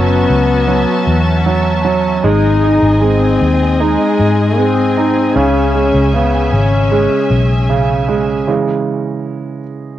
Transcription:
0.00 0.25 F#1 medium
0.00 0.68 F#3 medium
0.00 1.82 B3 medium
0.00 2.21 C#4 medium
0.00 2.21 F#4 medium
0.00 2.21 E5 medium
0.00 2.21 A5 medium
0.30 0.84 C#2 medium
0.68 1.45 F#3 medium
1.07 2.20 E2 medium
1.46 1.83 F#3 medium
1.85 2.23 F#3 medium
2.24 2.78 G#1 loud
2.24 3.00 G#3 medium
2.24 5.33 C4 medium
2.24 2.98 D#4 loud
2.24 8.43 G#4 medium
2.24 5.33 D#5 medium
2.24 8.43 G#5 medium
2.63 3.78 D#4 soft
2.82 3.37 G#1 medium
3.01 4.54 G#3 medium
3.01 3.83 C4 medium
3.41 3.95 D#2 medium
3.80 4.61 G#3 medium
3.80 4.96 D#4 soft
4.19 5.32 G#2 medium
4.58 5.33 G#3 medium
4.58 5.39 C4 loud
4.97 5.35 D#4 medium
5.36 5.90 C#2 medium
5.36 6.12 C#3 medium
5.36 8.45 C#4 medium
5.36 6.14 C#4 medium
5.36 8.45 E5 medium
5.75 6.90 G#3 soft
5.94 6.49 C#2 medium
6.14 7.66 C#3 medium
6.14 6.56 B3 medium
6.52 7.07 G#1 medium
6.52 7.70 C#4 medium
6.92 8.07 G#3 soft
7.30 8.43 B1 medium
7.70 8.45 C#3 medium
8.09 8.46 G#3 soft
8.47 9.60 C#3 soft
8.47 9.60 E3 soft
8.47 9.61 G#3 soft

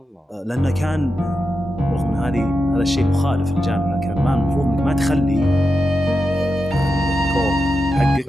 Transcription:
0.56 2.95 F#1 soft
1.18 3.55 F3 soft
1.78 3.01 C#2 soft
2.37 4.77 C#4 soft
2.97 5.41 F#1 soft
3.56 5.47 F3 soft
4.16 5.47 C#2 soft
4.78 7.34 C#4 soft
5.41 8.19 F#1 soft
5.41 6.73 D#5 soft
6.07 8.19 A#3 soft
6.71 7.95 C#2 soft
6.71 7.95 A#5 soft
7.35 8.19 C#4 soft
7.96 8.19 C#2 soft
7.96 8.19 G#5 soft

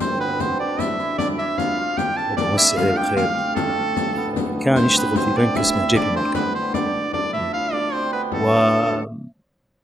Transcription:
0.00 2.37 D2 medium
0.00 3.25 A3 medium
0.00 0.26 C4 medium
0.00 0.59 D4 medium
0.00 0.85 F4 medium
0.00 1.34 G4 medium
0.00 0.19 C5 medium
0.00 riq medium
0.00 frame drum medium
0.20 0.46 B3 medium
0.20 0.42 B4 medium
0.40 4.23 C4 medium
0.40 0.59 C5 medium
0.40 riq medium
0.40 frame drum medium
0.59 1.19 D4 medium
0.59 0.81 D5 medium
0.59 frame drum soft
0.79 0.99 E4 medium
0.79 1.18 E5 medium
0.79 riq medium
0.79 frame drum medium
0.99 1.40 E4 medium
0.99 riq soft
1.18 2.38 D4 medium
1.18 1.27 D5 loud
1.18 riq medium
1.18 frame drum medium
1.38 1.65 E4 medium
1.38 1.60 E5 medium
1.38 riq soft
1.58 1.78 F4 medium
1.58 1.99 F5 loud
1.58 riq medium
1.58 frame drum medium
1.78 2.62 F4 medium
1.97 2.97 G4 medium
1.97 2.19 G5 loud
1.97 riq medium
1.97 frame drum medium
2.17 5.11 A4 medium
2.17 2.36 A5 loud
2.17 riq soft
2.17 frame drum soft
2.37 7.13 D2 medium
2.37 5.35 D4 medium
2.37 2.56 D5 loud
2.37 riq medium
2.37 frame drum medium
2.56 2.84 E4 medium
2.56 2.78 E5 loud
2.77 2.82 F4 medium
2.77 2.98 F5 loud
2.77 riq medium
2.77 frame drum medium
2.82 2.87 F4 medium
2.88 3.16 F4 medium
2.97 6.11 G4 medium
2.97 3.16 G5 medium
2.97 frame drum soft
3.16 5.63 F4 medium
3.16 3.54 F5 loud
3.16 riq medium
3.16 frame drum medium
3.38 riq soft
3.56 8.00 A3 medium
3.56 4.32 A4 medium
3.56 riq medium
3.56 frame drum loud
3.96 riq medium
3.96 frame drum medium
4.16 4.81 B3 medium
4.16 frame drum soft
4.36 riq medium
4.36 frame drum medium
4.75 5.01 C4 medium
4.75 4.95 C5 medium
4.75 riq medium
4.75 frame drum medium
4.95 5.21 B3 medium
4.95 5.15 B4 medium
5.15 6.15 C4 medium
5.15 5.38 C5 medium
5.15 riq medium
5.15 frame drum medium
5.35 5.96 D4 medium
5.35 5.58 D5 medium
5.35 frame drum soft
5.55 5.75 E4 medium
5.55 5.96 E5 loud
5.55 riq medium
5.55 frame drum medium
5.75 7.33 E4 medium
5.75 riq soft
5.95 6.75 D4 medium
5.95 6.14 D5 loud
5.95 riq medium
5.95 frame drum medium
6.15 6.42 C4 medium
6.15 6.34 C5 medium
6.35 7.99 B3 medium
6.35 6.53 B4 medium
6.35 riq medium
6.35 frame drum medium
6.55 6.73 C5 medium
6.74 7.14 D4 medium
6.74 7.11 D5 medium
6.74 riq medium
6.74 frame drum medium
6.94 frame drum soft
7.13 9.06 D2 medium
7.13 7.73 D4 medium
7.13 7.32 D5 loud
7.13 frame drum medium
7.33 7.60 E4 medium
7.33 7.52 E5 medium
7.33 frame drum soft
7.53 9.06 F4 medium
7.53 7.74 F5 loud
7.53 frame drum soft
7.72 9.06 D4 medium
7.72 7.94 D5 medium
7.72 frame drum medium
7.93 8.19 C4 medium
7.93 8.12 C5 medium
8.13 9.06 B3 medium
8.13 8.22 B4 medium
8.32 9.06 A3 medium
8.32 9.06 A4 medium
8.32 frame drum medium
8.52 frame drum soft
8.72 frame drum soft
8.91 frame drum medium

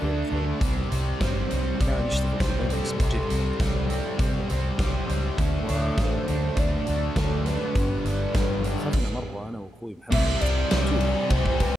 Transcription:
0.00 0.22 D2 medium
0.00 0.59 D3 medium
0.00 0.33 A3 medium
0.00 0.29 D4 medium
0.30 0.51 D2 medium
0.30 0.61 A3 medium
0.30 0.59 D4 medium
0.59 0.81 C2 medium
0.59 1.19 C3 medium
0.59 0.92 G3 medium
0.59 0.88 C4 medium
0.59 kick loud
0.59 closed hi-hat medium
0.89 1.12 C2 medium
0.89 1.21 G3 medium
0.89 1.23 C4 medium
0.89 closed hi-hat medium
1.20 1.41 G1 medium
1.20 1.78 C3 medium
1.20 1.53 G3 medium
1.20 1.49 C4 medium
1.20 1.82 C5 loud
1.20 kick loud
1.20 snare loud
1.20 closed hi-hat loud
1.50 1.71 C2 medium
1.50 1.80 G3 medium
1.50 1.81 C4 medium
1.50 closed hi-hat medium
1.78 2.01 C2 medium
1.78 2.38 C3 medium
1.78 2.12 G3 loud
1.78 2.08 C4 medium
1.78 2.39 D5 loud
1.78 kick loud
1.78 closed hi-hat medium
2.09 2.31 C2 medium
2.09 2.40 G3 medium
2.09 2.41 C4 medium
2.09 closed hi-hat medium
2.39 2.79 C2 medium
2.39 2.97 C3 medium
2.39 2.72 G3 medium
2.39 2.68 C4 medium
2.39 2.73 C5 loud
2.39 kick loud
2.39 snare loud
2.39 closed hi-hat loud
2.69 3.00 G3 medium
2.69 3.01 C4 medium
2.69 4.50 A4 medium
2.69 closed hi-hat medium
2.99 3.20 C2 medium
2.99 3.57 C3 medium
2.99 3.32 G3 medium
2.99 3.27 C4 loud
2.99 kick loud
2.99 closed hi-hat loud
3.29 3.50 C2 loud
3.29 3.59 G3 medium
3.29 3.60 C4 medium
3.29 closed hi-hat medium
3.58 3.99 C2 loud
3.58 4.16 C3 medium
3.58 3.91 G3 medium
3.58 3.87 C4 medium
3.58 kick loud
3.58 snare loud
3.58 closed hi-hat loud
3.89 4.19 G3 medium
3.89 4.20 C4 medium
3.89 closed hi-hat medium
4.18 4.76 C3 medium
4.18 4.39 C3 medium
4.18 4.51 G3 loud
4.18 4.47 C4 loud
4.18 kick loud
4.18 closed hi-hat medium
4.48 4.69 C2 medium
4.48 4.79 G3 medium
4.48 4.80 C4 medium
4.48 closed hi-hat medium
4.77 4.98 C2 medium
4.77 5.36 C3 medium
4.77 5.10 G3 medium
4.77 5.06 C4 medium
4.77 kick loud
4.77 snare loud
4.77 closed hi-hat medium
5.07 5.29 C#2 medium
5.07 5.38 G3 medium
5.07 5.36 C4 medium
5.07 closed hi-hat medium
5.37 5.58 D2 loud
5.37 5.95 D3 medium
5.37 5.70 A3 loud
5.37 5.66 D4 medium
5.37 kick loud
5.37 closed hi-hat medium
5.66 5.89 D2 loud
5.66 5.98 A3 medium
5.66 5.99 D4 medium
5.66 closed hi-hat medium
5.96 6.17 A1 medium
5.96 6.55 D3 medium
5.96 6.29 A3 medium
5.96 6.26 D4 medium
5.96 kick loud
5.96 snare loud
5.96 closed hi-hat medium
6.01 6.60 C5 loud
6.26 6.48 D2 medium
6.26 6.57 A3 medium
6.26 6.58 D4 medium
6.26 closed hi-hat medium
6.56 6.76 D2 loud
6.56 7.15 D3 medium
6.56 6.88 A3 medium
6.56 6.84 D4 loud
6.56 7.19 D5 loud
6.56 kick loud
6.56 closed hi-hat medium
6.85 7.07 D2 medium
6.85 7.17 A3 medium
6.85 7.18 D4 medium
6.85 closed hi-hat medium
7.16 7.55 D2 medium
7.16 7.74 D3 medium
7.16 7.48 A3 medium
7.16 7.45 D4 medium
7.16 7.45 A4 loud
7.16 kick loud
7.16 snare loud
7.16 closed hi-hat loud
7.46 7.76 A3 medium
7.46 7.74 D4 medium
7.46 9.20 B4 loud
7.46 snare soft
7.46 closed hi-hat medium
7.75 7.95 G1 loud
7.75 8.32 G2 medium
7.75 8.07 D3 medium
7.75 8.03 G3 medium
7.75 kick loud
7.75 closed hi-hat medium
8.04 8.24 G1 medium
8.04 8.34 D3 medium
8.04 8.36 G3 medium
8.04 closed hi-hat medium
8.34 8.74 G1 loud
8.34 8.92 G2 medium
8.34 8.65 D3 medium
8.34 8.62 G3 medium
8.34 kick loud
8.34 snare loud
8.34 closed hi-hat loud
8.63 8.93 D3 medium
8.63 8.92 G3 medium
8.63 closed hi-hat medium
8.93 kick loud
8.93 crash loud
10.11 10.33 C2 loud
10.11 10.70 C3 medium
10.11 10.72 G3 medium
10.11 10.74 C4 medium
10.11 10.42 E5 loud
10.11 kick loud
10.11 crash loud
10.40 10.62 C2 loud
10.40 11.32 D5 loud
10.40 ride medium
10.71 11.13 C2 loud
10.71 11.28 C3 medium
10.71 11.30 G3 medium
10.71 11.33 C4 medium
10.71 snare loud
10.71 ride loud
11.01 ride medium
11.30 11.72 C2 medium
11.30 11.76 C3 loud
11.30 11.61 G3 loud
11.30 11.59 C4 loud
11.30 11.62 C5 loud
11.30 kick loud
11.30 ride loud
11.46 kick medium
11.59 11.76 G3 medium
11.59 11.76 C4 medium
11.59 11.76 B4 medium
11.59 kick medium
11.59 ride medium

